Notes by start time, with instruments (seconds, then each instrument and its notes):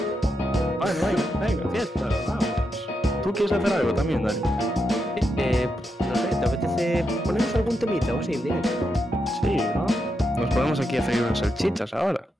Already playing: clean electric guitar B3 F4 A#4 D#5, tonewheel organ F4 C#5 A#5 D#6, tine electric piano G#4
0.11 tine electric piano B4
0.22 slap bass C#2, tine electric piano C#5, muted clean electric guitar stroke, kick, closed hi-hat
0.39 slap bass C2, clean electric guitar B3 F4 A#4 D#5
0.54 slap bass C#2, tine electric piano F3 B3 D#4 A#4 B4, clean electric guitar B3 F4 A#4 D#5, kick, closed hi-hat
0.86 tine electric piano C#5, muted clean electric guitar stroke, closed hi-hat
1.02 slap bass B1, clean electric guitar B3 F4 A#4 F5, snare
1.17 clean electric guitar B3 F4 A#4 D#5, muted slap bass stroke, snare, closed hi-hat
1.34 slap bass C#2
1.47 tine electric piano F3 B3 D#4 A#4 B4, muted clean electric guitar stroke, kick, closed hi-hat
1.64 slap bass F2, muted clean electric guitar stroke
1.79 closed hi-hat
1.95 slap bass C#2, muted clean electric guitar stroke, snare
2.10 clean electric guitar B3 F4 A#4 D#5, kick, open hi-hat
2.26 slap bass C#2, muted clean electric guitar stroke, closed hi-hat
2.40 clean electric guitar B3 F4 A#4 D#5, tine electric piano F5, snare, closed hi-hat
2.58 tine electric piano C#5, kick
2.72 tine electric piano C#5, muted clean electric guitar stroke, closed hi-hat
2.88 clean electric guitar B3 F4 A#4 D#5
3.04 slap bass C#2, clean electric guitar B3 F4 A#4 D#5, tine electric piano B4, kick, closed hi-hat
3.20 tine electric piano G4
3.34 tine electric piano G#4, muted clean electric guitar stroke, closed hi-hat
3.50 slap bass E2, clean electric guitar B3 F4 A#4 F5
3.65 clean electric guitar B3 F4 A#4 D#5, muted slap bass stroke, snare, closed hi-hat
3.82 slap bass F2, tine electric piano G#4
3.97 tine electric piano F3 B3 D#4 A#4 B4, muted clean electric guitar stroke, kick, closed hi-hat
4.13 slap bass C#2, muted clean electric guitar stroke
4.28 tine electric piano B4, closed hi-hat
4.43 slap bass C#2, tine electric piano G#5, muted clean electric guitar stroke, kick, snare
4.58 clean electric guitar B3 F4 A#4 D#5, tine electric piano F5, closed hi-hat
4.76 slap bass B1, muted clean electric guitar stroke, closed hi-hat
4.89 clean electric guitar B3 F4 A#4 D#5, snare, closed hi-hat
5.21 slap bass C#2, tine electric piano F3 A#3 B3 D#4, muted clean electric guitar stroke, kick, closed hi-hat
5.37 slap bass C2, clean electric guitar B3 F4 A#4 D#5
5.52 slap bass C#2, clean electric guitar B3 F4 A#4 D#5, kick, closed hi-hat
5.84 muted clean electric guitar stroke, closed hi-hat
6.00 slap bass B1, clean electric guitar B3 F4 A#4 F5, snare
6.14 clean electric guitar A#3 E4 A4 D5, tine electric piano F5, snare, closed hi-hat
6.26 clean electric guitar B3 F4 A#4 D#5
6.31 slap bass C#2, closed hi-hat
6.45 tine electric piano D#3 F3 A#3 B3 E5, muted clean electric guitar stroke, kick, closed hi-hat
6.62 slap bass F2, tine electric piano F5, muted clean electric guitar stroke
6.76 tine electric piano E5, closed hi-hat
6.94 slap bass C#2, muted clean electric guitar stroke, snare
7.07 clean electric guitar B3 F4 A#4 D#5, tine electric piano C#5, closed hi-hat
7.25 slap bass C#2, tine electric piano G#4, muted clean electric guitar stroke, closed hi-hat
7.39 clean electric guitar B3 F4 A#4 D#5, snare, closed hi-hat
7.56 kick
7.70 muted clean electric guitar stroke, closed hi-hat
7.87 clean electric guitar B3 F4 A#4 D#5
8.01 slap bass C#2, tine electric piano F3 A#3 B3 D#4, clean electric guitar B3 F4 A#4 D#5, kick, closed hi-hat
8.33 muted clean electric guitar stroke, closed hi-hat
8.50 slap bass E2, clean electric guitar B3 F4 A#4 F5
8.64 clean electric guitar B3 F4 A#4 D#5, tine electric piano B4, muted slap bass stroke, snare, closed hi-hat
8.81 slap bass F2, tine electric piano C#5
8.95 tine electric piano F5, muted clean electric guitar stroke, kick, closed hi-hat
9.12 slap bass C#2, tine electric piano G5, muted clean electric guitar stroke
9.26 tine electric piano G#5, closed hi-hat
9.43 slap bass C#2, tine electric piano G5, muted clean electric guitar stroke, kick, snare
9.58 clean electric guitar B3 F4 A#4 D#5, tine electric piano F5, closed hi-hat
9.75 slap bass B1, muted clean electric guitar stroke
9.88 clean electric guitar B3 F4 A#4 D#5, tine electric piano C#5, snare, closed hi-hat
10.06 tine electric piano C#5
10.19 slap bass C#2, tine electric piano F5, muted clean electric guitar stroke, kick, closed hi-hat
10.37 slap bass C2, clean electric guitar B3 F4 A#4 D#5
10.51 slap bass C#2, tine electric piano F3 A#3 B3 D#4, clean electric guitar B3 F4 A#4 D#5, kick, closed hi-hat
10.82 muted clean electric guitar stroke, closed hi-hat
10.98 slap bass B1, clean electric guitar B3 F4 A#4 F5, snare
11.12 clean electric guitar B3 F4 A#4 D#5, muted slap bass stroke, snare, closed hi-hat
11.30 slap bass C#2
11.44 muted clean electric guitar stroke, kick, closed hi-hat
11.60 slap bass F2, muted clean electric guitar stroke
11.75 snare